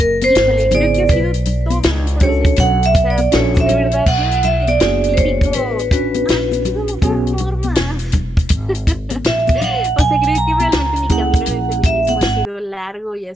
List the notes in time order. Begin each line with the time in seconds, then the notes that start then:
Already playing: F#1
0.00 A#4
0.21 C5, closed hi-hat, high conga, shaker
0.35 G#1, snare, closed hi-hat, shaker
0.58 closed hi-hat, shaker
0.71 C#3 B3 E4 G#4 D5, closed hi-hat, low conga, shaker
0.94 closed hi-hat, shaker
1.09 B1 B4, kick, closed hi-hat, shaker
1.34 closed hi-hat, shaker
1.45 closed hi-hat, low conga, shaker
1.70 closed hi-hat, high conga, shaker
1.83 C#2, snare, closed hi-hat, high conga, shaker
2.07 closed hi-hat, shaker
2.20 C#4 D4 F#4 G#4 C#5, kick, closed hi-hat, low conga, shaker
2.29 A4
2.45 kick, closed hi-hat, shaker
2.56 B1 F#5, kick, closed hi-hat, shaker
2.83 E5, closed hi-hat, shaker
2.94 kick, closed hi-hat, shaker
3.10 D5
3.17 closed hi-hat, high conga, shaker
3.32 A#1 C#4 D4 F#4 A4 C#5, snare, closed hi-hat, shaker
3.55 kick, closed hi-hat, shaker
3.60 E5
3.69 closed hi-hat, low conga, shaker
3.91 closed hi-hat, shaker
4.06 B1 F#5, kick, crash, shaker
4.31 closed hi-hat, shaker
4.43 E5, closed hi-hat, low conga, shaker
4.67 D5, closed hi-hat, high conga, shaker
4.80 F#1 B3 D4 F#4 G#4, snare, closed hi-hat, shaker
5.04 closed hi-hat, shaker
5.14 C5 C#5, closed hi-hat
5.18 kick, low conga, shaker
5.41 kick, closed hi-hat, shaker
5.53 A1 B4, closed hi-hat, shaker
5.79 closed hi-hat, shaker
5.91 C#4 D4 F#4 B4, kick, closed hi-hat, shaker
6.14 closed hi-hat, high conga, shaker
6.29 A#1, snare, closed hi-hat, shaker
6.52 closed hi-hat, high conga, shaker
6.65 closed hi-hat, low conga, shaker
6.88 closed hi-hat, shaker
7.02 B1 B3 C#4 F#4 G#4, kick, closed hi-hat, shaker
7.27 closed hi-hat, shaker
7.38 closed hi-hat, low conga, shaker
7.63 closed hi-hat, high conga, shaker
7.75 E1, snare, closed hi-hat, shaker
7.99 closed hi-hat, shaker
8.12 kick, closed hi-hat, low conga, shaker
8.37 kick, closed hi-hat, shaker
8.49 G#1, kick, closed hi-hat, shaker
8.74 closed hi-hat, shaker
8.87 kick, closed hi-hat, shaker
9.10 closed hi-hat, high conga, shaker
9.24 A#1 E5, snare, closed hi-hat, shaker
9.47 kick, closed hi-hat, high conga, shaker
9.58 F5, closed hi-hat, low conga, shaker
9.64 F#5
9.84 closed hi-hat, shaker
9.98 B1 G#5, kick, closed hi-hat, shaker
10.23 closed hi-hat, shaker
10.35 A#5, closed hi-hat, low conga, shaker
10.59 closed hi-hat, high conga, shaker
10.72 C#2, snare, closed hi-hat, shaker
10.96 closed hi-hat, shaker
11.09 A#3 C#4 E4 G#4 F#5, kick, closed hi-hat, low conga, shaker
11.34 kick, closed hi-hat, shaker
11.46 A#1, closed hi-hat, shaker
11.71 closed hi-hat, shaker
11.84 E5, kick, closed hi-hat, shaker
12.07 F#5, closed hi-hat, high conga, shaker
12.21 G#1 F#5, snare, closed hi-hat, shaker